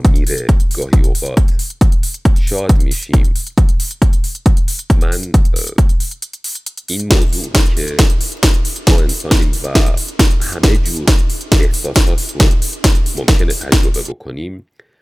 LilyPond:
\new DrumStaff \with { instrumentName = "Drums" } \drummode { \time 4/4 \tempo 4 = 136 <hh bd>16 hh16 hho16 hh16 <hh bd>16 hh16 hho16 hh16 <hh bd>16 hh16 hho16 hh16 <hh bd>16 hh16 hho16 hh16 | <hh bd>16 hh16 hho16 hh16 <hh bd>16 hh16 hho16 hh16 <hh bd>16 hh16 hho16 hh16 <hh bd>16 hh16 hho16 hh16 | <hh bd>16 hh16 hho16 hh16 <hh bd>16 hh16 hho16 hh16 <hh bd>16 hh16 hho16 hh16 <hh bd>16 hh16 hho16 hh16 | <hh bd>16 hh16 hho16 hh16 <hh bd>16 hh16 hho16 hh16 hh16 hh16 hho16 hh16 hh16 hh16 hho16 hh16 |
<hh bd sn>16 hh16 hho16 hh16 <hh bd sn>16 hh16 hho16 hh16 <hh bd sn>16 hh16 hho16 hh16 <hh bd sn>16 hh16 hho16 hh16 | <hh bd sn>16 hh16 hho16 hh16 <hh bd sn>16 hh16 hho16 hh16 <hh bd sn>16 hh16 hho16 hh16 <hh bd sn>16 hh16 hho16 hh16 | <hh bd sn>16 hh16 hho16 hh16 <hh bd sn>16 hh16 hho16 hh16 <hh bd sn>16 hh16 hho16 hh16 <hh bd sn>16 hh16 hho16 hh16 | <hh bd sn>16 hh16 hho16 hh16 <hh bd sn>16 hh16 hho16 hh16 <hh bd sn>16 hh16 hho16 hh16 <hh bd sn>16 hh16 hho16 hh16 | }